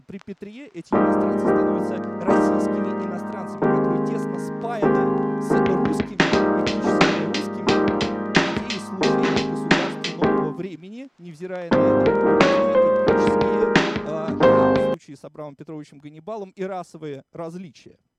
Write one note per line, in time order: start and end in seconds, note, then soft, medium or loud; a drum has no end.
0.92 1.42 G#2 medium
0.92 1.42 F3 medium
0.92 1.42 G3 medium
0.92 1.43 A#3 medium
0.92 1.43 D#4 medium
0.92 1.43 G4 loud
1.45 2.22 G#2 medium
1.45 2.22 F3 medium
1.45 2.23 G3 medium
1.45 2.23 A#3 medium
1.45 2.23 D#4 medium
1.45 2.24 G4 medium
2.28 3.54 G#2 medium
2.28 3.54 F3 medium
2.28 3.54 G3 medium
2.28 3.55 A#3 medium
2.28 3.55 D#4 medium
2.28 3.55 G4 loud
3.62 4.72 D#3 medium
3.62 4.73 G#3 medium
3.62 4.73 A#3 medium
3.62 4.73 C4 medium
3.62 4.74 G4 medium
4.82 5.45 D#3 medium
4.82 5.45 G#3 medium
4.82 5.45 A#3 medium
4.82 5.46 C4 medium
4.82 5.46 G4 loud
5.50 5.96 D#3 medium
5.50 5.96 G#3 medium
5.50 5.96 A#3 medium
5.50 5.97 C4 medium
5.50 5.97 G4 loud
5.66 kick medium
5.85 kick medium
6.00 kick medium
6.20 snare medium
6.32 6.81 G#2 medium
6.32 6.81 F3 medium
6.32 6.82 G3 medium
6.32 6.82 A#3 medium
6.32 6.82 D#4 medium
6.32 6.82 G4 loud
6.32 kick loud
6.32 closed hi-hat medium
6.67 kick medium
6.67 closed hi-hat medium
6.84 7.61 G#2 medium
6.84 7.62 F3 medium
6.84 7.62 G3 medium
6.84 7.62 A#3 medium
6.84 7.63 D#4 medium
6.84 7.63 G4 loud
7.01 snare loud
7.01 closed hi-hat medium
7.34 closed hi-hat medium
7.67 8.93 G#2 medium
7.67 8.93 F3 medium
7.67 8.94 G3 medium
7.67 8.94 A#3 medium
7.67 8.94 D#4 medium
7.67 8.95 G4 loud
7.67 kick medium
7.67 closed hi-hat medium
7.88 kick loud
8.01 kick medium
8.01 closed hi-hat medium
8.35 snare loud
8.35 closed hi-hat medium
8.57 kick medium
8.70 closed hi-hat medium
9.01 10.12 D#3 medium
9.01 10.12 G#3 medium
9.01 10.12 A#3 medium
9.01 10.13 C4 medium
9.01 10.13 G4 medium
9.01 closed hi-hat medium
9.23 snare soft
9.36 kick medium
9.36 closed hi-hat medium
9.71 snare loud
9.71 closed hi-hat medium
10.04 closed hi-hat medium
10.22 10.37 D#3 medium
10.22 10.37 G#3 medium
10.22 10.38 A#3 medium
10.22 10.38 C4 medium
10.22 10.38 G4 loud
10.22 kick medium
11.71 12.02 G#1 loud
11.71 12.20 G#2 loud
11.71 12.21 F3 medium
11.71 12.21 G3 medium
11.71 12.21 A#3 medium
11.71 12.22 D#4 medium
11.71 12.22 G4 loud
11.71 12.03 C5 medium
11.71 kick loud
12.06 12.37 A#4 medium
12.06 kick medium
12.24 13.01 G#2 medium
12.24 13.01 F3 medium
12.24 13.01 G3 medium
12.24 13.02 A#3 medium
12.24 13.02 D#4 medium
12.24 13.02 G4 loud
12.40 12.71 C#5 medium
12.40 snare loud
12.75 13.05 C5 medium
13.06 13.37 G1 medium
13.06 14.33 F3 medium
13.06 14.33 G3 medium
13.06 14.33 G#3 loud
13.06 14.34 A#3 medium
13.06 14.34 D#4 medium
13.06 14.34 G4 loud
13.06 13.58 A#4 medium
13.06 kick medium
13.27 kick loud
13.41 kick loud
13.61 13.74 A#4 medium
13.76 snare loud
13.96 kick medium
14.28 14.41 G1 medium
14.40 14.72 G#1 loud
14.40 14.94 D#3 medium
14.40 14.94 G#3 medium
14.40 14.94 A#3 medium
14.40 14.94 C4 medium
14.40 14.94 G4 loud
14.40 14.92 C5 loud
14.76 kick medium